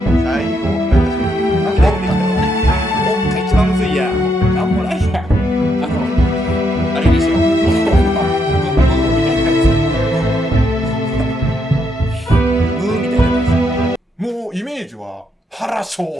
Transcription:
Already playing: viola section E4, violin section E5
0.06 double bass section E2, cello section B3, viola section B3, french horn section E4, violin section E5, taiko
0.35 double bass section E2, viola section E3, cello section A3
0.64 double bass section E2, cello section G3, viola section G3
0.92 double bass section E2, cello section B3, viola section B3, french horn section G4, violin section G5, taiko
1.20 double bass section E2, viola section E3, cello section A3
1.50 double bass section E2, cello section G3, viola section G3
1.77 double bass section D2, cello section F#3, viola section F#3, french horn section A4, violin section F#5 A5, taiko
2.08 double bass section D2, viola section D3
2.36 double bass section D2, viola section D3, cello section A3
2.65 double bass section D2, viola section F#3, taiko
2.94 double bass section D2, viola section D3 F#4, cello section G3
3.23 double bass section D2, viola section D3, cello section F#3
3.52 double bass section D2, cello section F#3, viola section F#3, french horn section F#4, violin section F#5, taiko
3.83 double bass section D2, viola section D3
4.13 double bass section D2, viola section D3
4.42 double bass section D2, viola section F#3, taiko low-mid
4.71 double bass section D2, viola section D3, taiko high
5.01 double bass section D2, viola section D3, taiko low
5.28 double bass section E2, cello section G3, french horn section B3, viola section B3 G4, violin section B4 E5, taiko
5.60 double bass section E2, viola section E3
5.87 double bass section E2, viola section G3, cello section A3, french horn section B3, violin section B4
6.17 double bass section E2, cello section G3, viola section B3, taiko
6.47 double bass section E2, viola section E3
6.76 double bass section E2, viola section G3
7.05 double bass section E2, cello section E3, viola section B3, french horn section E4, violin section E5, taiko
7.34 double bass section E2, viola section E3, cello section G3
7.63 double bass section E2, viola section G3, cello section A3
7.91 double bass section E2, cello section G3, viola section B3, french horn section G4, violin section G5, taiko
8.21 double bass section E2, cello section E3, viola section E3
8.49 double bass section E2, cello section D3, viola section G3
8.78 double bass section A1, cello section C3, viola section C4 A4, french horn section E4, violin section E5, taiko
9.07 double bass section A1, cello section D3, viola section E3
9.35 double bass section A1, cello section C3, viola section A3
9.64 double bass section A1, cello section D3, viola section C4, taiko
9.93 double bass section A1, viola section E3, cello section E3, french horn section C4, violin section C5
10.23 double bass section A1, viola section A3
10.52 double bass section A1, cello section C3, french horn section A3, viola section C4, violin section A4, taiko
10.83 double bass section A1, viola section E3
11.13 double bass section A1, viola section A3
11.42 double bass section A1, viola section C4, taiko mid
11.71 double bass section A1, viola section E3, taiko mid
12.01 double bass section A1, viola section A3, taiko low
12.30 double bass section E2, trombone section E3 G3, cello section B3, viola section G4 B4, french horn section G4 B4, violin section B4 E5, taiko
12.60 double bass section E2, viola section E4 G4, taiko low
12.89 double bass section E2, cello section B3, viola section G4, violin section B4
13.17 double bass section E2, viola section G4 B4, taiko
13.48 double bass section E2, viola section E4 G4, taiko low
13.76 double bass section E2, viola section G4

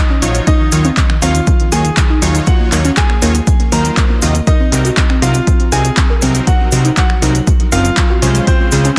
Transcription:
Already playing: grand piano D#4 D#5
0.10 synth pluck C#4
0.22 analog synth bass A#1, synth pluck F3, supersaw synth F#3 D#4 F4 C#5, open hi-hat, cabasa
0.35 synth pluck F3, closed hi-hat, cabasa
0.47 grand piano D#4 D#5, synth pluck D#4, kick, closed hi-hat, cabasa
0.60 synth pluck D#3
0.72 analog synth bass D#2, synth pluck D#3, supersaw synth F#3 D#4 F4 C#5, open hi-hat, cabasa
0.84 synth pluck C4, closed hi-hat, cabasa
0.97 synth pluck D#3, kick, clap, closed hi-hat, cabasa
1.10 synth pluck D#3, finger snap
1.22 analog synth bass D#2, supersaw synth F#3 D#4 F4 C#5, synth pluck C4, grand piano F4 F5, open hi-hat, cabasa
1.35 synth pluck D#3, closed hi-hat, cabasa
1.47 synth pluck D#3, kick, closed hi-hat, cabasa
1.60 synth pluck D#3, closed hi-hat
1.72 analog synth bass D#2, supersaw synth F#3 D#4 F4 C#5, synth pluck A#3, grand piano G#4 G#5, open hi-hat, cabasa
1.85 synth pluck D#3, closed hi-hat, cabasa
1.97 synth pluck D#3, kick, clap, closed hi-hat, cabasa
2.10 synth pluck D#4
2.22 analog synth bass D#2, synth pluck D#3, supersaw synth F#3 D#4 F4 C#5, open hi-hat, cabasa
2.35 synth pluck D#3, closed hi-hat, cabasa
2.47 synth pluck F4, grand piano F#4 F#5, kick, closed hi-hat, cabasa
2.60 synth pluck A#3
2.72 analog synth bass D#2, supersaw synth F#3 D#4 F4 C#5, synth pluck A#3, clap, open hi-hat, cabasa
2.85 synth pluck C#4, closed hi-hat, cabasa
2.97 synth pluck A#3, grand piano G#4 G#5, kick, clap, closed hi-hat, cabasa
3.10 synth pluck A#3, finger snap
3.22 analog synth bass D#2, supersaw synth F#3 D#4 F4 C#5, synth pluck A#3, open hi-hat, cabasa
3.35 synth pluck A#3, closed hi-hat, cabasa
3.47 synth pluck A#3, kick, closed hi-hat, cabasa
3.60 synth pluck A#3, closed hi-hat
3.72 analog synth bass D#2, supersaw synth F#3 D#4 F4 C5, synth pluck A#3, grand piano A#4 A#5, open hi-hat, cabasa
3.85 synth pluck A#3, closed hi-hat, cabasa
3.97 kick, clap, closed hi-hat, cabasa
4.10 synth pluck A#3
4.22 analog synth bass D#2, supersaw synth C3 F#3 D#4 F4 D#5, synth pluck A#3, open hi-hat, cabasa
4.35 synth pluck A#3, closed hi-hat, cabasa
4.47 grand piano D#4 D#5, synth pluck A#4, kick, closed hi-hat, cabasa
4.60 synth pluck C4
4.72 analog synth bass C2, supersaw synth C3 F#3 C4 D#4 A#4, synth pluck C4, open hi-hat, cabasa
4.85 synth pluck F#4, closed hi-hat, cabasa
4.97 synth pluck C4, kick, clap, closed hi-hat, cabasa
5.10 synth pluck C4, finger snap
5.22 analog synth bass C2, supersaw synth C3 F#3 C4 D#4 A#4, grand piano F4 F5, synth pluck F#4, open hi-hat, cabasa
5.34 synth pluck C4, closed hi-hat, cabasa
5.47 synth pluck C4, kick, closed hi-hat, cabasa
5.60 synth pluck C4, closed hi-hat
5.72 analog synth bass C2, supersaw synth C3 F#3 C4 D#4 A#4, synth pluck F4, grand piano G#4 G#5, open hi-hat, cabasa
5.85 synth pluck C4, closed hi-hat, cabasa
5.97 synth pluck C4, kick, clap, closed hi-hat, cabasa
6.10 synth pluck A#4
6.22 analog synth bass C2, supersaw synth C3 F#3 C4 D#4 A#4, synth pluck C4, open hi-hat, cabasa
6.35 synth pluck C4, closed hi-hat, cabasa
6.47 synth pluck F#4, grand piano F#4 F#5, kick, closed hi-hat, cabasa
6.60 synth pluck F#3
6.72 analog synth bass C2, supersaw synth C3 F#3 C4 D#4 A#4, synth pluck F#3, open hi-hat, cabasa
6.85 synth pluck D#4, closed hi-hat, cabasa
6.97 synth pluck F#3, grand piano F#4 F#5, kick, clap, closed hi-hat, cabasa
7.10 synth pluck F#3, finger snap
7.22 analog synth bass C2, supersaw synth C3 F#3 C4 D#4 A#4, synth pluck D#4, open hi-hat, cabasa
7.35 synth pluck F#3, closed hi-hat, cabasa
7.47 synth pluck F#3, kick, closed hi-hat, cabasa
7.60 synth pluck F#3, closed hi-hat
7.72 analog synth bass F#1, supersaw synth C3 F#3 C4 D#4 A#4, synth pluck C4, grand piano F4 F5, open hi-hat, cabasa
7.85 synth pluck F#3, closed hi-hat, cabasa
7.97 kick, clap, closed hi-hat, cabasa
8.10 synth pluck F#4
8.22 analog synth bass C2, supersaw synth C#3 G#3 C#4 F4 C5, synth pluck F#3, open hi-hat, cabasa
8.35 synth pluck F#3, closed hi-hat, cabasa
8.47 grand piano C4 C5, synth pluck F4, kick, closed hi-hat, cabasa
8.60 synth pluck G#3
8.71 analog synth bass C#2, supersaw synth C#3 G#3 C#4 F4 C5, synth pluck G#3, open hi-hat, cabasa
8.85 synth pluck C#4, closed hi-hat, cabasa

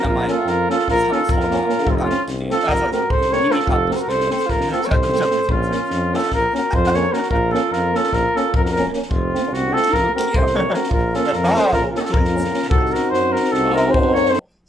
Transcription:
0.04 tuba A#1, alto saxophone F4, flugelhorn A#4, kick
0.27 euphonium A#3 C#4, alto saxophone F4, flugelhorn A4, snare
0.45 tuba F2, flugelhorn A#4, snare
0.49 alto saxophone F4
0.69 euphonium A#3 C#4, alto saxophone F4, flugelhorn A4, snare
0.79 snare
0.88 tuba A#1, alto saxophone F4, flugelhorn A#4, kick, snare
1.11 euphonium A#3 C#4, alto saxophone F4, flugelhorn A4, snare
1.28 tuba F2, alto saxophone F4, flugelhorn A#4, kick
1.40 snare
1.50 euphonium A#3 C#4, snare
1.67 euphonium A#3 C#4, snare
1.78 snare
1.85 tuba F1, alto saxophone C4, kick
1.90 flugelhorn F4
1.95 alto saxophone C4, flugelhorn D#4
2.02 alto saxophone C#4, flugelhorn F4
2.08 euphonium A3 C4, snare
2.28 tuba C2, snare
2.49 euphonium A3 C4, alto saxophone F4, flugelhorn A4, snare
2.60 snare
2.69 tuba F1, alto saxophone F4, flugelhorn A#4, kick, snare
2.91 euphonium A3 C4, alto saxophone F#4, flugelhorn A#4, snare
3.10 tuba C2, alto saxophone A4, flugelhorn C5, kick
3.21 snare
3.30 euphonium A3 C4, alto saxophone A#4, flugelhorn C#5, snare
3.49 euphonium A3 C4, alto saxophone F4, flugelhorn A4, snare
3.60 snare
3.65 tuba F1, alto saxophone F4, kick
3.70 flugelhorn A4
3.88 euphonium A3 C4, alto saxophone F#4, snare
3.92 alto saxophone A4, flugelhorn A#4 C5
3.99 alto saxophone F#4, flugelhorn A#4
4.07 tuba C2, alto saxophone A4, flugelhorn C5, snare
4.20 snare
4.30 euphonium A3 C4, alto saxophone A4, flugelhorn C5, snare
4.40 snare
4.46 tuba F1, alto saxophone F4, flugelhorn A#4, kick, snare
4.61 snare
4.71 euphonium A3 C4, alto saxophone F4, flugelhorn A4, snare
4.82 alto saxophone A#4, flugelhorn C#5
4.91 tuba C2, alto saxophone A4, flugelhorn C5, kick
5.02 snare
5.12 euphonium A3 C4, snare
5.21 snare
5.29 euphonium A3 C4, snare
5.49 tuba A#1, alto saxophone C#4, flugelhorn F4, kick
5.70 euphonium A#3 C#4, snare
5.90 tuba F2, snare
6.13 euphonium A#3 C#4, alto saxophone F4, flugelhorn A4, snare
6.22 snare
6.31 tuba A#1, alto saxophone F4, flugelhorn A#4, kick, snare
6.53 euphonium A#3 C#4, alto saxophone F#4, flugelhorn A#4, snare
6.73 tuba F2, alto saxophone F4, flugelhorn C5, kick
6.84 snare
6.94 euphonium A#3 C#4, alto saxophone A#4, flugelhorn C#5, snare
7.11 euphonium A#3 C#4, alto saxophone F#4, flugelhorn A#4, snare
7.23 snare
7.30 tuba A#1, alto saxophone F4, flugelhorn A#4, kick
7.51 euphonium A#3 C#4, alto saxophone F4, flugelhorn A4, snare
7.71 tuba F2, alto saxophone F4, flugelhorn A#4, snare
7.93 euphonium A#3 C#4, alto saxophone F4, flugelhorn A4, snare
8.04 snare
8.12 tuba A#1, alto saxophone F4, flugelhorn A#4, kick, snare
8.35 euphonium A#3 C#4, alto saxophone F4, flugelhorn A4, snare
8.53 tuba F2, alto saxophone F4, flugelhorn A#4, kick
8.63 alto saxophone F#4, flugelhorn A#4, snare
8.72 alto saxophone F#4, flugelhorn A#4
8.76 euphonium A#3 C#4, snare
8.93 euphonium A#3 C#4, snare
9.03 snare
9.09 tuba F1, alto saxophone C4, flugelhorn F4, kick
9.34 euphonium A3 C4, snare
9.51 tuba C2, alto saxophone C4, flugelhorn F#4, snare
9.73 euphonium A3 C4, alto saxophone F4, flugelhorn A4, snare
9.86 snare
9.92 tuba F1, alto saxophone F4, flugelhorn A#4, kick, snare
10.13 euphonium C4, alto saxophone F#4, flugelhorn A#4, snare
10.18 euphonium A3
10.33 tuba C2, alto saxophone A4, flugelhorn C5, kick
10.47 snare
10.52 euphonium C4, alto saxophone A#4, flugelhorn C#5
10.58 euphonium A3
10.70 euphonium C4, alto saxophone F#4, flugelhorn A#4, snare
10.75 euphonium A3
10.83 snare
10.89 tuba A#1, alto saxophone F4, flugelhorn A#4, kick
11.12 euphonium C#4, alto saxophone F4, flugelhorn A4, snare
11.17 euphonium A#3
11.24 snare
11.31 tuba F2, alto saxophone F4, flugelhorn A#4, snare
11.44 snare
11.54 euphonium A#3 C#4, alto saxophone A4, flugelhorn C5, snare
11.73 tuba A#1, alto saxophone F4, flugelhorn A#4, kick, snare
11.92 euphonium A#3 C#4, alto saxophone F4, snare
11.96 alto saxophone D#4, flugelhorn F#4 A4
12.04 alto saxophone F4, flugelhorn A4, snare
12.11 tuba F2, alto saxophone F4, flugelhorn A#4, kick
12.25 snare
12.34 euphonium A#3 C#4
12.44 snare
12.52 euphonium A#3 C#4, snare
12.62 snare
12.69 tuba C2, euphonium C4 D#4, alto saxophone F#4, flugelhorn A4, kick
12.92 alto saxophone F#4, flugelhorn A#4, snare
13.10 tuba F#2, alto saxophone F#4, flugelhorn C5, snare
13.32 alto saxophone F#4, flugelhorn A#4, snare
13.44 snare
13.52 tuba C2, alto saxophone F#4, flugelhorn A4, snare
13.74 alto saxophone F#4, flugelhorn A#4, snare
13.91 tuba F#2, alto saxophone F#4, flugelhorn C5, kick
14.12 alto saxophone A#4, flugelhorn C#5, snare
14.25 snare
14.30 alto saxophone A4, flugelhorn C5, snare

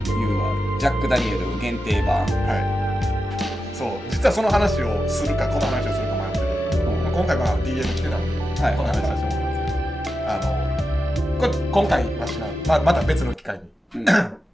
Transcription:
Already playing: tonewheel organ A#3
0.04 fingered electric bass G1, tine electric piano G3 D4 F4 A4, tonewheel organ G3 F4, soft synth lead C6, closed hi-hat
0.09 tine electric piano A#4 C5
0.80 fingered electric bass A#1, soft synth lead C6, closed hi-hat
1.16 snare, closed hi-hat
1.90 fingered electric bass F#1, soft synth lead A5, kick, closed hi-hat
2.26 fingered electric bass G1, tine electric piano G3 D4 F4 A4, tonewheel organ E5, kick, closed hi-hat
2.31 tine electric piano A#4 D5, soft synth lead G5
3.02 kick, closed hi-hat
3.39 fingered electric bass F1, snare, closed hi-hat
4.12 fingered electric bass D#1, kick, closed hi-hat
4.48 fingered electric bass E1, tine electric piano E3 D4 F#4, tonewheel organ E3 D4 A4 F#5, kick, closed hi-hat
4.52 tonewheel organ G3, tine electric piano G4 A4, soft synth lead D5
5.25 fingered electric bass G1, soft synth lead E5, closed hi-hat
5.61 snare, closed hi-hat
6.34 fingered electric bass D#1, soft synth lead C#5, kick, closed hi-hat
6.70 fingered electric bass E1, tine electric piano E3 D4 F#4, tonewheel organ B4, kick, closed hi-hat
6.75 tine electric piano G4 B4, soft synth lead D5
7.46 kick, closed hi-hat
7.82 fingered electric bass E1, snare, closed hi-hat
8.40 tine electric piano F#5 A5
8.56 fingered electric bass C#2, tine electric piano D5 F#5, closed hi-hat
8.77 tine electric piano B4 D5
8.92 fingered electric bass D2, tine electric piano C3 D4 E4, tonewheel organ F3 C4 D4 G4 E5, kick, closed hi-hat
8.96 tine electric piano F4 G4 C5, soft synth lead G5
9.31 closed hi-hat
9.68 kick, closed hi-hat
10.05 soft synth lead E5, cross-stick, closed hi-hat
10.42 fingered electric bass C2, closed hi-hat
10.79 fingered electric bass C#2, soft synth lead D5, kick, closed hi-hat
11.14 fingered electric bass D2, tine electric piano D3 D4 E4, soft synth lead C5, kick, closed hi-hat
11.18 tine electric piano F4 G4 D5
11.53 closed hi-hat
11.90 kick, closed hi-hat
12.27 cross-stick, closed hi-hat
12.65 fingered electric bass D2, closed hi-hat
13.01 fingered electric bass B1, kick, closed hi-hat

